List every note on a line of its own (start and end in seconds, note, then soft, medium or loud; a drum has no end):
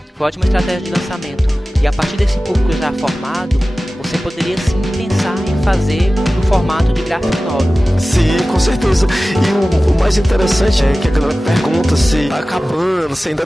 0.41 1.98 G3 medium
0.41 1.98 B3 medium
0.41 1.99 F#4 medium
0.41 1.99 A4 medium
0.41 kick loud
0.41 closed hi-hat medium
0.59 snare medium
0.59 closed hi-hat soft
0.69 closed hi-hat medium
0.86 closed hi-hat medium
0.95 snare loud
0.95 clap medium
0.95 closed hi-hat medium
1.13 closed hi-hat soft
1.22 closed hi-hat medium
1.39 kick medium
1.39 closed hi-hat soft
1.49 closed hi-hat medium
1.66 closed hi-hat medium
1.75 kick loud
1.75 closed hi-hat medium
1.93 closed hi-hat soft
2.02 2.18 D5 medium
2.02 snare loud
2.02 clap medium
2.02 closed hi-hat medium
2.19 2.28 B4 medium
2.19 kick medium
2.19 closed hi-hat medium
2.29 2.44 A4 medium
2.29 closed hi-hat medium
2.45 2.70 G4 medium
2.45 closed hi-hat medium
2.54 4.63 A3 medium
2.54 4.63 C4 medium
2.54 4.64 F#4 medium
2.54 4.64 B4 medium
2.54 kick loud
2.54 closed hi-hat medium
2.72 snare medium
2.72 closed hi-hat soft
2.82 closed hi-hat medium
2.98 closed hi-hat medium
3.08 snare loud
3.08 clap medium
3.08 closed hi-hat medium
3.25 closed hi-hat soft
3.35 closed hi-hat medium
3.51 kick medium
3.51 closed hi-hat soft
3.61 snare soft
3.61 closed hi-hat medium
3.78 snare soft
3.78 closed hi-hat soft
3.88 closed hi-hat medium
4.04 snare medium
4.04 closed hi-hat soft
4.14 snare medium
4.14 closed hi-hat medium
4.30 closed hi-hat soft
4.40 snare medium
4.40 closed hi-hat medium
4.57 snare medium
4.57 closed hi-hat medium
4.67 4.80 G1 medium
4.67 4.97 G3 medium
4.67 4.97 B3 medium
4.67 4.98 F#4 medium
4.67 4.98 A4 medium
4.67 kick loud
4.67 closed hi-hat medium
4.83 snare medium
4.83 closed hi-hat soft
4.94 5.01 G2 soft
4.94 closed hi-hat medium
5.10 5.18 G2 loud
5.10 5.88 G3 medium
5.10 5.88 B3 medium
5.10 5.88 F#4 medium
5.10 5.88 A4 medium
5.10 closed hi-hat medium
5.20 snare loud
5.20 clap medium
5.20 closed hi-hat medium
5.37 5.41 D2 soft
5.37 closed hi-hat soft
5.47 5.68 D2 medium
5.47 closed hi-hat medium
5.63 kick medium
5.63 closed hi-hat medium
5.73 5.94 G1 loud
5.73 closed hi-hat medium
5.90 closed hi-hat medium
6.00 kick loud
6.00 closed hi-hat medium
6.16 6.64 G3 medium
6.16 6.64 B3 medium
6.16 6.64 F#4 medium
6.16 6.65 A4 medium
6.16 closed hi-hat soft
6.26 6.40 A1 loud
6.26 snare loud
6.26 clap medium
6.26 closed hi-hat medium
6.43 kick medium
6.43 closed hi-hat soft
6.53 6.66 G#1 medium
6.53 closed hi-hat medium
6.70 closed hi-hat medium
6.79 6.93 A1 loud
6.79 7.09 A3 medium
6.79 7.09 C4 medium
6.79 7.10 F#4 medium
6.79 7.10 B4 medium
6.79 kick loud
6.79 closed hi-hat medium
6.96 snare medium
6.96 closed hi-hat soft
7.06 7.13 A2 soft
7.06 closed hi-hat medium
7.22 7.31 A2 medium
7.22 8.00 A3 medium
7.22 8.00 C4 medium
7.22 8.00 F#4 medium
7.22 8.01 D5 medium
7.22 closed hi-hat medium
7.33 snare loud
7.33 clap medium
7.33 closed hi-hat medium
7.50 7.53 E2 medium
7.50 closed hi-hat soft
7.59 7.80 E2 loud
7.59 closed hi-hat medium
7.76 kick medium
7.76 closed hi-hat medium
7.86 7.99 F#2 loud
7.86 closed hi-hat medium
8.03 closed hi-hat soft
8.12 8.25 A2 loud
8.12 kick medium
8.12 closed hi-hat medium
8.28 8.76 A3 medium
8.28 8.76 C4 medium
8.28 8.77 F#4 medium
8.28 8.77 B4 medium
8.28 closed hi-hat soft
8.39 8.55 F#5 medium
8.39 snare loud
8.39 clap loud
8.39 closed hi-hat medium
8.55 8.63 A2 medium
8.55 8.80 A5 medium
8.55 kick medium
8.55 closed hi-hat soft
8.66 closed hi-hat medium
8.82 8.90 F#1 loud
8.82 9.07 B5 medium
8.82 closed hi-hat medium
8.91 9.05 G1 loud
8.91 9.21 G3 medium
8.91 9.22 B3 medium
8.91 9.22 F#4 medium
8.91 9.22 A4 medium
8.91 kick loud
8.91 closed hi-hat medium
9.09 snare medium
9.09 closed hi-hat medium
9.19 9.26 G2 soft
9.19 closed hi-hat medium
9.34 9.43 G2 loud
9.34 10.12 G3 medium
9.34 10.12 B3 medium
9.34 10.13 F#4 medium
9.34 10.13 A4 medium
9.34 closed hi-hat medium
9.45 snare loud
9.45 clap medium
9.45 closed hi-hat medium
9.62 9.66 D2 soft
9.62 closed hi-hat soft
9.72 9.92 D2 medium
9.72 closed hi-hat medium
9.88 kick medium
9.88 closed hi-hat medium
9.99 10.19 G1 loud
9.99 closed hi-hat medium
10.15 closed hi-hat soft
10.25 kick loud
10.25 closed hi-hat medium
10.41 10.89 G3 medium
10.41 10.89 B3 medium
10.41 10.89 F#4 medium
10.41 10.89 A4 medium
10.41 closed hi-hat soft
10.51 10.64 A1 medium
10.51 10.77 E5 medium
10.51 snare loud
10.51 clap medium
10.51 closed hi-hat medium
10.68 kick medium
10.68 closed hi-hat soft
10.78 10.91 G#1 loud
10.78 10.94 D5 medium
10.78 closed hi-hat medium
10.94 11.04 B4 medium
10.94 closed hi-hat medium
11.04 11.17 A1 loud
11.04 11.34 A3 medium
11.04 11.34 C4 medium
11.04 11.34 F#4 medium
11.04 11.35 B4 medium
11.04 kick loud
11.04 closed hi-hat medium
11.21 closed hi-hat medium
11.31 11.38 A2 soft
11.31 closed hi-hat medium
11.47 11.55 A2 medium
11.47 12.25 A3 medium
11.47 12.25 C4 medium
11.47 12.25 F#4 medium
11.47 12.25 B4 medium
11.47 closed hi-hat medium
11.57 snare loud
11.57 clap medium
11.57 closed hi-hat medium
11.74 11.78 E2 medium
11.74 closed hi-hat soft
11.84 12.05 E2 medium
11.84 closed hi-hat medium
12.00 kick medium
12.00 closed hi-hat medium
12.53 12.75 A3 medium
12.53 12.75 C4 medium
12.53 12.75 F#4 medium
12.53 12.75 C5 medium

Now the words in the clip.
ótima estratégia de lançamento. E a partir desse público já formado, você poderia sim pensar em fazer no formato de graphic novel. Sim, com certeza. E o, o mais interessante é que a galera pergunta se tá acabando, se ainda